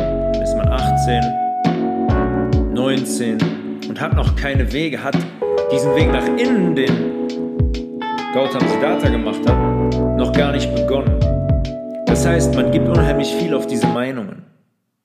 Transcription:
Already playing: upright bass F#1, reed electric piano A#3 C#4 E4 G#4, vibraphone E5
0.34 closed hi-hat
0.64 kick
0.79 upright bass C#2, vibraphone F#5, closed hi-hat
1.22 closed hi-hat
1.65 reed electric piano A#3 C#4 E4 F#4, snare, closed hi-hat
2.08 upright bass B1, reed electric piano A3 C#4 D4 F#4, kick, closed hi-hat
2.53 kick, closed hi-hat
2.97 closed hi-hat
3.40 snare, closed hi-hat
3.82 closed hi-hat
4.12 kick
4.26 kick, closed hi-hat
4.55 kick
4.71 closed hi-hat
5.13 snare, closed hi-hat
5.42 reed electric piano G#4 B4
5.58 reed electric piano B4 D5, closed hi-hat
5.86 reed electric piano G#4 B4
5.99 reed electric piano B3 C#4 E4 G4, kick, closed hi-hat
6.09 reed electric piano G#4
6.45 closed hi-hat
6.87 snare, closed hi-hat
7.30 closed hi-hat
7.60 kick
7.74 closed hi-hat
8.02 clean electric guitar A4
8.18 clean electric guitar G#4, closed hi-hat
8.45 clean electric guitar F#4
8.60 reed electric piano A#3 D4 E4 G#4, clean electric guitar E4, snare, closed hi-hat
8.70 reed electric piano A4
8.89 clean electric guitar D4
9.04 kick, closed hi-hat
9.47 upright bass B1, reed electric piano B3 D4 F#4 A4, kick, closed hi-hat
9.92 vibraphone E5, closed hi-hat
10.34 vibraphone D5, snare, closed hi-hat
10.77 closed hi-hat
11.07 kick
11.21 upright bass F#1, vibraphone E5, kick, closed hi-hat
11.50 kick
11.65 closed hi-hat
12.07 upright bass C#2, reed electric piano B3 D4 F4 G#4, vibraphone D5, snare, closed hi-hat
12.53 upright bass F1, closed hi-hat
12.94 reed electric piano A#3 C#4 E4 G#4, vibraphone E5, kick, closed hi-hat
13.39 closed hi-hat
13.82 vibraphone G#5, snare, closed hi-hat

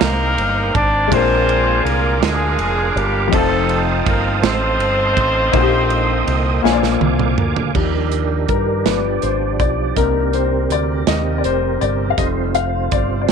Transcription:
Already playing: upright piano G#2 G#3 C4 D#4 C5 G5, horn section A#3 D#4 G4 A#4, tonewheel organ C5 G5
0.01 fingered electric bass C2, snare, ride
0.38 fingered electric bass G1, ride
0.75 fingered electric bass G#1, horn section D4 D5, kick, ride
1.08 upright piano A#2 G#3 A#3 D4, horn section C4 C5, tonewheel organ A#4 F5 D6
1.12 fingered electric bass A#1, upright piano F4 A#4, horn section F4 G#4, kick, ride
1.49 ride
1.84 fingered electric bass C2, horn section A#3 A#4, ride
2.21 fingered electric bass D2, horn section G#3 D4 F4 G#4, snare, ride
2.58 fingered electric bass F1, ride
2.95 fingered electric bass G1, horn section G3 G4, ride
3.28 upright piano F3 C4 D#4
3.33 fingered electric bass F1, horn section A3 C4 D#4 A4, upright piano F4 C5, tonewheel organ C5 A5 D#6, kick, ride
3.69 ride
4.06 fingered electric bass G1, horn section A#3 A#4, kick, ride
4.42 fingered electric bass A1, horn section C4 D#4 A4 C5, snare, ride
4.79 fingered electric bass G1, ride
5.17 fingered electric bass A1, kick, ride
5.52 fingered electric bass A#1, upright piano A#2 A#3 D#4 F#4, tonewheel organ A#3 D#5 G5, kick, ride
5.62 upright piano G4
5.90 ride
6.27 fingered electric bass C2, ride
6.62 fingered electric bass A#1, upright piano A#2 A#3 F4 C#5 G#5, tonewheel organ F5 G#5 D6, snare
6.73 upright piano D5
6.83 snare
7.01 fingered electric bass C2, high tom
7.19 mid tom
7.37 fingered electric bass D2, mid tom
7.56 floor tom
7.75 fingered electric bass D#2, tonewheel organ D#3 D4 G4 A#4, upright piano F3 G3 D4, kick, crash
8.12 closed hi-hat
8.49 fingered electric bass G2, upright piano A#4, kick, closed hi-hat
8.85 fingered electric bass G1, upright piano F3 B3 D4 B4, tonewheel organ F3 D4 D5, snare, closed hi-hat
9.22 fingered electric bass G#1, upright piano C5, closed hi-hat
9.59 fingered electric bass B1, upright piano D5, kick, closed hi-hat
9.96 fingered electric bass C2, tonewheel organ C3 C4 A#4, upright piano A#3 D4 D#4 A#4, kick, closed hi-hat
10.33 upright piano C5, closed hi-hat
10.70 fingered electric bass D2, upright piano D5, closed hi-hat
11.07 fingered electric bass D#2, upright piano D#5, snare, closed hi-hat
11.38 upright piano D5
11.44 fingered electric bass F1, upright piano C5, closed hi-hat
11.81 fingered electric bass G1, upright piano D5, closed hi-hat
12.10 upright piano F5
12.17 fingered electric bass F1, upright piano G3 A3 D#4 D#5, tonewheel organ C4 F4 C5, kick, closed hi-hat
12.55 upright piano F5, closed hi-hat
12.92 fingered electric bass G1, upright piano D5, kick, closed hi-hat
13.22 upright piano D5
13.29 closed hi-hat

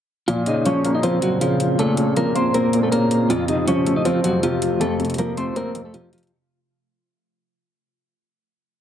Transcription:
0.28 ambient pad A#2 C#3 C4 F4, grand piano A#2, clean electric guitar F3 F4, closed hi-hat
0.46 grand piano C#3, clean electric guitar D#4 D#5, closed hi-hat
0.66 grand piano F3, clean electric guitar C#4 C#5, closed hi-hat
0.85 grand piano A#3, closed hi-hat
0.95 clean electric guitar D#4 D#5
1.03 clean electric guitar F3 F4, grand piano C4, closed hi-hat
1.22 grand piano A#2, clean electric guitar F#3 F#4, closed hi-hat
1.41 grand piano C#3, clean electric guitar F3 F4, closed hi-hat
1.60 closed hi-hat
1.78 grand piano A#2, clean electric guitar A3 A4, closed hi-hat
1.97 grand piano C#3, closed hi-hat
2.16 grand piano F3, clean electric guitar A#3 A#4, closed hi-hat
2.35 grand piano A#3, clean electric guitar C4 C5, closed hi-hat
2.54 clean electric guitar A#3 A#4, grand piano C4, closed hi-hat
2.73 grand piano A#2, closed hi-hat
2.83 clean electric guitar A3 A4
2.92 grand piano C#3, clean electric guitar A#3 A#4, closed hi-hat
3.11 closed hi-hat
3.30 grand piano F2, ambient pad C3 F3 A3, clean electric guitar F3 F4, closed hi-hat
3.48 grand piano C3, clean electric guitar D#4 D#5, closed hi-hat
3.67 grand piano F3, clean electric guitar C#4 C#5, closed hi-hat
3.86 grand piano A3, closed hi-hat
3.96 clean electric guitar D#4 D#5
4.05 clean electric guitar F3 F4, grand piano C4, closed hi-hat
4.24 grand piano F2, clean electric guitar F#3 F#4, closed hi-hat
4.43 grand piano C3, clean electric guitar F3 F4, closed hi-hat
4.62 closed hi-hat
4.80 grand piano F2, clean electric guitar A3 A4, closed hi-hat
5.00 grand piano C3, closed hi-hat
5.05 closed hi-hat
5.10 closed hi-hat
5.14 closed hi-hat
5.18 grand piano F3, clean electric guitar A#3 A#4, closed hi-hat
5.37 grand piano A3, clean electric guitar C4 C5, closed hi-hat
5.56 clean electric guitar A#3 A#4, grand piano C4, closed hi-hat
5.75 grand piano F2, closed hi-hat
5.85 clean electric guitar A3 A4
5.94 grand piano C3, clean electric guitar F3 F4, closed hi-hat
6.13 clean electric guitar F3 F4, closed hi-hat
6.18 closed hi-hat
6.23 closed hi-hat
6.27 closed hi-hat

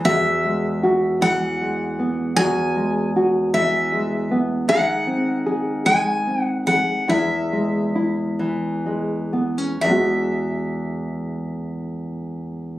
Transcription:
0.05 nylon-string guitar E2 F#4, steel-string acoustic guitar E5
0.45 nylon-string guitar G#3
0.83 nylon-string guitar F#4
1.21 nylon-string guitar E3, steel-string acoustic guitar F#5
1.61 nylon-string guitar G#3
1.99 nylon-string guitar B3
2.36 nylon-string guitar E2 F#4, steel-string acoustic guitar G#5
2.76 nylon-string guitar G#3
3.16 nylon-string guitar F#4
3.54 nylon-string guitar E3, steel-string acoustic guitar E5
3.92 nylon-string guitar G#3
4.31 nylon-string guitar B3
4.68 nylon-string guitar D#3 G#4, steel-string acoustic guitar F#5
5.07 nylon-string guitar C4
5.46 nylon-string guitar G#4
5.86 nylon-string guitar G#3, steel-string acoustic guitar G#5
6.27 nylon-string guitar C4
6.42 steel-string acoustic guitar F#5
6.67 nylon-string guitar G#4, steel-string acoustic guitar F#5
7.08 nylon-string guitar E2 E4, steel-string acoustic guitar E5
7.52 nylon-string guitar G#3
7.95 nylon-string guitar E4
8.39 nylon-string guitar E3
8.86 nylon-string guitar G#3
9.33 nylon-string guitar B3
9.58 nylon-string guitar C#4
9.81 nylon-string guitar E2, steel-string acoustic guitar E5
9.85 nylon-string guitar E3 G#3 B3
9.91 nylon-string guitar F#4

